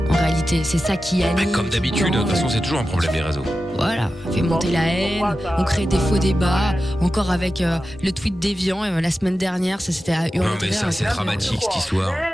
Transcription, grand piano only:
0, 0, Header, 1, 2, 480
1, 0, Start_track
1, 0, Key_signature, -3, "minor"
1, 0, Tempo, 1084991
1, 526, Time_signature, 4, 2, 24, 8
1, 1015, Tempo, 1149425
1, 1495, Tempo, 1204819
1, 1975, Tempo, 1271186
1, 2455, Tempo, 1304348
1, 4729, End_track
2, 0, Start_track
2, 0, Title_t, "Grand piano"
2, 0, Program_c, 0, 0
2, 0, Control_c, 0, 64, 127
2, 0, Note_on_c, 0, 51, 51
2, 0, Note_on_c, 0, 55, 47
2, 0, Note_on_c, 0, 58, 44
2, 0, Note_on_c, 0, 63, 51
2, 0, Note_on_c, 0, 70, 72
2, 0, Note_on_c, 0, 74, 77
2, 60, Note_off_c, 0, 74, 0
2, 63, Note_on_c, 0, 77, 99
2, 349, Note_off_c, 0, 77, 0
2, 373, Note_on_c, 0, 75, 69
2, 528, Note_off_c, 0, 51, 0
2, 529, Note_off_c, 0, 55, 0
2, 530, Note_off_c, 0, 63, 0
2, 531, Note_off_c, 0, 58, 0
2, 533, Control_c, 0, 64, 0
2, 535, Note_off_c, 0, 70, 0
2, 536, Note_off_c, 0, 75, 0
2, 544, Note_on_c, 0, 65, 56
2, 544, Note_on_c, 0, 74, 75
2, 546, Note_on_c, 0, 68, 56
2, 614, Control_c, 0, 64, 127
2, 843, Note_on_c, 0, 53, 50
2, 848, Note_on_c, 0, 56, 50
2, 859, Note_on_c, 0, 60, 48
2, 867, Note_on_c, 0, 50, 55
2, 1030, Note_on_c, 0, 77, 82
2, 1038, Note_off_c, 0, 74, 0
2, 1319, Note_off_c, 0, 77, 0
2, 1341, Note_on_c, 0, 75, 71
2, 1487, Note_off_c, 0, 65, 0
2, 1488, Note_off_c, 0, 68, 0
2, 1494, Note_off_c, 0, 53, 0
2, 1497, Note_off_c, 0, 56, 0
2, 1499, Note_on_c, 0, 62, 50
2, 1500, Note_on_c, 0, 65, 49
2, 1501, Control_c, 0, 64, 0
2, 1502, Note_off_c, 0, 60, 0
2, 1505, Note_off_c, 0, 50, 0
2, 1505, Note_on_c, 0, 71, 64
2, 1507, Note_off_c, 0, 75, 0
2, 1577, Control_c, 0, 64, 127
2, 1815, Note_on_c, 0, 53, 48
2, 1817, Note_off_c, 0, 62, 0
2, 1819, Note_on_c, 0, 59, 40
2, 1820, Note_on_c, 0, 55, 43
2, 1823, Note_on_c, 0, 62, 49
2, 1981, Note_off_c, 0, 65, 0
2, 1986, Note_on_c, 0, 65, 36
2, 2111, Note_on_c, 0, 67, 39
2, 2199, Note_off_c, 0, 65, 0
2, 2230, Note_off_c, 0, 71, 0
2, 2235, Note_on_c, 0, 71, 39
2, 2305, Note_off_c, 0, 67, 0
2, 2353, Note_on_c, 0, 74, 41
2, 2377, Note_off_c, 0, 71, 0
2, 2413, Note_on_c, 0, 48, 48
2, 2428, Note_off_c, 0, 55, 0
2, 2434, Note_on_c, 0, 55, 46
2, 2453, Note_on_c, 0, 67, 59
2, 2458, Note_on_c, 0, 58, 52
2, 2459, Note_off_c, 0, 53, 0
2, 2461, Note_off_c, 0, 59, 0
2, 2461, Control_c, 0, 64, 0
2, 2462, Note_off_c, 0, 62, 0
2, 2481, Note_on_c, 0, 62, 46
2, 2506, Note_on_c, 0, 63, 58
2, 2514, Note_off_c, 0, 74, 0
2, 2522, Control_c, 0, 64, 127
2, 3621, Note_off_c, 0, 48, 0
2, 3641, Note_off_c, 0, 55, 0
2, 3645, Note_off_c, 0, 67, 0
2, 3665, Note_off_c, 0, 58, 0
2, 3688, Note_off_c, 0, 62, 0
2, 3713, Note_off_c, 0, 63, 0
2, 4729, End_track
0, 0, End_of_file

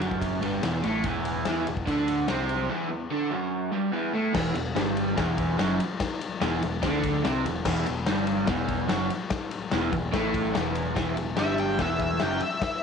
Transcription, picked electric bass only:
0, 0, Header, 1, 2, 480
1, 0, Start_track
1, 0, Key_signature, 1, "minor"
1, 0, Tempo, 413508
1, 1210, Time_signature, 4, 2, 24, 8
1, 14892, End_track
2, 0, Start_track
2, 0, Title_t, "Picked electric bass"
2, 0, Program_c, 0, 34
2, 4, Note_on_c, 0, 30, 85
2, 453, Note_off_c, 0, 30, 0
2, 474, Note_on_c, 0, 31, 95
2, 704, Note_off_c, 0, 31, 0
2, 723, Note_on_c, 0, 28, 89
2, 949, Note_off_c, 0, 28, 0
2, 973, Note_on_c, 0, 33, 93
2, 1195, Note_off_c, 0, 33, 0
2, 1212, Note_on_c, 0, 28, 99
2, 1658, Note_off_c, 0, 28, 0
2, 1696, Note_on_c, 0, 40, 96
2, 1917, Note_off_c, 0, 40, 0
2, 1943, Note_on_c, 0, 28, 83
2, 2161, Note_off_c, 0, 28, 0
2, 2180, Note_on_c, 0, 38, 96
2, 2623, Note_off_c, 0, 38, 0
2, 2660, Note_on_c, 0, 36, 82
2, 3103, Note_off_c, 0, 36, 0
2, 5043, Note_on_c, 0, 28, 103
2, 5270, Note_off_c, 0, 28, 0
2, 5279, Note_on_c, 0, 28, 83
2, 5508, Note_off_c, 0, 28, 0
2, 5519, Note_on_c, 0, 31, 93
2, 5970, Note_off_c, 0, 31, 0
2, 6006, Note_on_c, 0, 28, 99
2, 6453, Note_off_c, 0, 28, 0
2, 6487, Note_on_c, 0, 30, 89
2, 6710, Note_off_c, 0, 30, 0
2, 7447, Note_on_c, 0, 28, 102
2, 7670, Note_off_c, 0, 28, 0
2, 7692, Note_on_c, 0, 28, 85
2, 7912, Note_off_c, 0, 28, 0
2, 7929, Note_on_c, 0, 38, 97
2, 8373, Note_off_c, 0, 38, 0
2, 8417, Note_on_c, 0, 36, 92
2, 8633, Note_off_c, 0, 36, 0
2, 8646, Note_on_c, 0, 28, 81
2, 8868, Note_off_c, 0, 28, 0
2, 8885, Note_on_c, 0, 28, 99
2, 9106, Note_off_c, 0, 28, 0
2, 9147, Note_on_c, 0, 28, 78
2, 9358, Note_off_c, 0, 28, 0
2, 9376, Note_on_c, 0, 31, 102
2, 9814, Note_off_c, 0, 31, 0
2, 9841, Note_on_c, 0, 28, 99
2, 10286, Note_off_c, 0, 28, 0
2, 10332, Note_on_c, 0, 30, 92
2, 10549, Note_off_c, 0, 30, 0
2, 11287, Note_on_c, 0, 28, 99
2, 11506, Note_off_c, 0, 28, 0
2, 11530, Note_on_c, 0, 28, 83
2, 11748, Note_off_c, 0, 28, 0
2, 11767, Note_on_c, 0, 33, 101
2, 12210, Note_off_c, 0, 33, 0
2, 12242, Note_on_c, 0, 28, 99
2, 12687, Note_off_c, 0, 28, 0
2, 12728, Note_on_c, 0, 28, 91
2, 12947, Note_off_c, 0, 28, 0
2, 12973, Note_on_c, 0, 28, 73
2, 13190, Note_off_c, 0, 28, 0
2, 13207, Note_on_c, 0, 31, 92
2, 13651, Note_off_c, 0, 31, 0
2, 13685, Note_on_c, 0, 28, 93
2, 14131, Note_off_c, 0, 28, 0
2, 14176, Note_on_c, 0, 30, 91
2, 14394, Note_off_c, 0, 30, 0
2, 14892, End_track
0, 0, End_of_file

